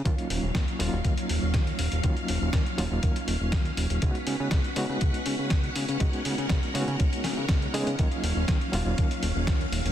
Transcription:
0.05 D#2 F#3 A#3 C#4 D#4 F4 F5, kick, closed hi-hat
0.18 closed hi-hat
0.30 D#1, open hi-hat
0.43 D#1
0.55 D#2, kick, snare, closed hi-hat
0.68 closed hi-hat
0.79 D#1 F#3 A#3 C#4 D#4 F4, open hi-hat
0.93 D#1
1.05 D#2, kick, closed hi-hat
1.18 closed hi-hat
1.29 D#1, open hi-hat
1.43 D#1
1.54 D#2, kick, snare, closed hi-hat
1.67 closed hi-hat
1.79 D#1, open hi-hat
1.92 D#1, closed hi-hat
2.03 D#2 F#3 A#3 C#4 D#4 F4, kick, closed hi-hat
2.17 closed hi-hat
2.28 D#1, open hi-hat
2.42 D#1
2.53 D#2, kick, snare, closed hi-hat
2.66 closed hi-hat
2.77 D#1 F#3 A#3 C#4 D#4 F4, open hi-hat
2.91 D#1
3.03 D#2, kick, closed hi-hat
3.16 closed hi-hat
3.28 D#1, open hi-hat
3.41 D#1
3.52 D#2, kick, snare, closed hi-hat
3.65 closed hi-hat
3.77 D#1, open hi-hat
3.90 D#1, closed hi-hat
4.02 C#2 G#3 B3 C#4 D#4 F#4 B4 F#5, kick, closed hi-hat
4.15 closed hi-hat
4.27 C#3, open hi-hat
4.40 C#3
4.51 C#2, kick, snare, closed hi-hat
4.64 closed hi-hat
4.76 C#3 G#3 B3 C#4 D#4 F#4, open hi-hat
4.89 C#3
5.01 C#2, kick, closed hi-hat
5.14 closed hi-hat
5.26 C#3, open hi-hat
5.39 C#3
5.50 C#2, kick, snare, closed hi-hat
5.64 closed hi-hat
5.76 C#3, open hi-hat
5.89 C#3, closed hi-hat
6.00 C#2 G#3 B3 C#4 D#4 F#4 A#4, kick, closed hi-hat
6.13 closed hi-hat
6.25 C#3, open hi-hat
6.38 C#3, closed hi-hat
6.49 C#2, kick, snare, closed hi-hat
6.63 closed hi-hat
6.74 C#3 G#3 B3 C#4 D#4 F#4, open hi-hat
6.87 C#3, closed hi-hat
7.00 C#2, kick, closed hi-hat
7.13 closed hi-hat
7.24 C#3, snare, open hi-hat
7.37 C#3
7.49 C#2, kick, snare, closed hi-hat
7.62 closed hi-hat
7.74 C#3 G#3 B3 C#4 D#4 G#4, open hi-hat
7.87 C#3, closed hi-hat
7.98 D#2 F#3 A#3 C#4 D#4 F4 F5, kick, closed hi-hat
8.12 closed hi-hat
8.23 D#1, open hi-hat
8.36 D#1
8.48 D#2, kick, snare, closed hi-hat
8.61 closed hi-hat
8.72 D#1 F#3 A#3 C#4 D#4 F4, open hi-hat
8.86 D#1
8.98 D#2, kick, closed hi-hat
9.11 closed hi-hat
9.23 D#1, open hi-hat
9.36 D#1
9.47 D#2, kick, snare, closed hi-hat
9.61 closed hi-hat
9.72 D#1, open hi-hat
9.85 D#1, closed hi-hat

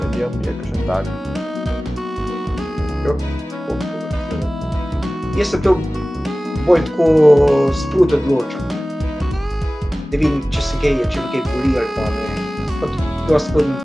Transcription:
Already playing: E3 G#3 B3 C#4 D#4
0.02 C#2, kick, closed hi-hat
0.13 B1 E3 G#3 B3 F#4, snare, closed hi-hat
0.33 B1, closed hi-hat
0.43 D#4 E4 B4, kick, snare, closed hi-hat
0.63 F#1, closed hi-hat
0.74 G#1 F#3 A#3 B3 D#4 F#4 A#4, kick, closed hi-hat
0.94 closed hi-hat
1.05 C#4, closed hi-hat
1.25 C#2, closed hi-hat
1.35 D#4, snare, closed hi-hat
1.55 F#3 A#3 B3 F#4, closed hi-hat
1.66 B1 B3 D#4 F#4 A#4, kick, closed hi-hat
1.86 B1, snare, closed hi-hat
1.96 F#4, closed hi-hat
2.16 G#1, closed hi-hat
2.27 F#3 A#3 B3 D#4 F#4 A#4, closed hi-hat
2.47 G#1, kick, closed hi-hat
2.58 D#2 G#4, snare, closed hi-hat
2.78 D#2, kick, closed hi-hat
2.88 C#2 E3 G#3 B3 D#4, closed hi-hat
3.08 closed hi-hat
3.19 D#4 E4 B4, closed hi-hat
3.39 closed hi-hat
3.50 C#4, closed hi-hat
3.70 B1 E3 G#3 B3 D#4, closed hi-hat
3.81 D#4, snare, closed hi-hat
4.01 closed hi-hat
4.11 D#2 D#4 E4 B4, kick, closed hi-hat
4.30 D#2 E3 G#3 B3 D#5, snare, closed hi-hat
4.42 E4, kick, closed hi-hat
4.61 B1, closed hi-hat
4.72 D#4 E4 B4, kick, closed hi-hat
4.92 C#2, kick, closed hi-hat
5.03 B1 E3 G#3 B3 D#4 F#4, snare, closed hi-hat
5.23 B1, closed hi-hat
5.33 D#4 E4 B4, kick, closed hi-hat
5.53 F#1, closed hi-hat
5.64 G#1 F#3 A#3 B3 D#4 F#4 A#4, kick, closed hi-hat
5.84 closed hi-hat
5.94 F#4, closed hi-hat
6.15 C#2, closed hi-hat
6.25 G#4, snare, closed hi-hat
6.44 F#3 A#3 B3 D#4, closed hi-hat
6.56 B1 B3 F#4 G#4 A#4, kick, closed hi-hat
6.76 B1, snare, closed hi-hat
6.86 B4, closed hi-hat
7.06 G#1, closed hi-hat
7.17 F#3 G#3 B3 D#4 F#4 A#4, closed hi-hat
7.37 G#1, kick, closed hi-hat
7.47 D#2 C#5, snare, closed hi-hat
7.68 D#2, kick, closed hi-hat
7.78 C#2 E3 G#3 B3 D#4, closed hi-hat
7.99 closed hi-hat
8.09 D#4 E4 B4, closed hi-hat
8.29 closed hi-hat
8.40 C#4, closed hi-hat
8.59 B1 E3 G#3 B3 D#4, closed hi-hat
8.70 D#4, snare, closed hi-hat
8.90 closed hi-hat
9.00 C#2 D#4 E4 B4, kick, closed hi-hat
9.20 C#2 E3 G#3 B3 D#4 F#4, kick, snare, closed hi-hat
9.31 F#1 G#4, kick, closed hi-hat
9.50 G#1, closed hi-hat
9.62 E4 G#4 B4, kick, closed hi-hat
9.82 F#1, kick, closed hi-hat
9.92 F#1 E3 G#3 B3 C#4, snare, closed hi-hat
10.12 F#1, closed hi-hat
10.23 E4 F#4 G#4 B4, kick, snare, closed hi-hat
10.42 F#1, closed hi-hat
10.53 E1 E4 G#4 C#5, kick, closed hi-hat, crash
10.73 closed hi-hat
10.84 D#4, closed hi-hat
11.04 G#1, kick, closed hi-hat
11.14 F#3 G#3 B3 C#4 E4, snare, closed hi-hat
11.34 closed hi-hat
11.45 F#1 E4 G#4 C#5, kick, open hi-hat
11.65 F#1, kick, closed hi-hat
11.76 closed hi-hat
11.96 E1 F#3 G#3 B3 C#4, closed hi-hat
12.06 E4 G#4 C#5, kick, closed hi-hat
12.26 E1, closed hi-hat
12.37 G#1, snare, closed hi-hat
12.57 G#1 F#3 G#3 B3 C#4, closed hi-hat
12.68 F#4, kick, snare, open hi-hat
12.87 F#1, closed hi-hat
12.98 E1 E4 G#4 C#5, kick, closed hi-hat
13.18 closed hi-hat
13.29 F#3 G#3 B3 C#4 D#4, closed hi-hat
13.49 E1, kick, closed hi-hat
13.55 C4
13.59 C#4, snare, closed hi-hat
13.80 closed hi-hat

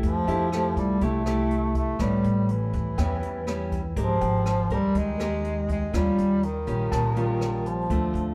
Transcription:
Already playing: A3 E4 G4
0.03 F2 F3, kick, closed hi-hat
0.27 F2 A3 E4 G4 E5, closed hi-hat
0.52 A3 E4 G4, cross-stick, closed hi-hat
0.77 C2 G3, kick, closed hi-hat
1.01 C2 C3 A3 E4 G4, kick, closed hi-hat
1.26 A3 E4 G4, cross-stick, closed hi-hat
1.51 closed hi-hat
1.75 A3, kick, closed hi-hat
1.99 A1 A2 G3 B3 C#4, kick, cross-stick, closed hi-hat
2.24 A1, closed hi-hat
2.49 E3, closed hi-hat
2.73 E2, kick, closed hi-hat
2.98 E2 E3 G3 B3 C#4 G5, kick, cross-stick, closed hi-hat
3.23 closed hi-hat
3.47 G3 B3 C#4, cross-stick, closed hi-hat
3.72 kick, closed hi-hat
3.96 G#1 F3 G#3 C4 G4 A#4, kick, closed hi-hat
4.21 G#1 G5, closed hi-hat
4.46 cross-stick, closed hi-hat
4.70 D#2 G3 C4 G4 A#4, kick, closed hi-hat
4.95 D#2 D#3 G#3, kick, closed hi-hat
5.19 C4 G4 A#4, cross-stick, closed hi-hat
5.44 closed hi-hat
5.69 G#3, kick, closed hi-hat
5.93 D#2 D#3 G3 C#4 F4, kick, cross-stick, closed hi-hat
6.18 D#2, closed hi-hat
6.43 D#3, closed hi-hat
6.67 A#1 G3 C#4 F4, closed hi-hat
6.92 A#1 A#2 A5, kick, cross-stick, closed hi-hat
7.16 G3 C#4 F4, closed hi-hat
7.41 cross-stick, closed hi-hat
7.66 F3, closed hi-hat
7.90 D2 D3 A3 C4 F4, kick, closed hi-hat
8.14 D2, closed hi-hat

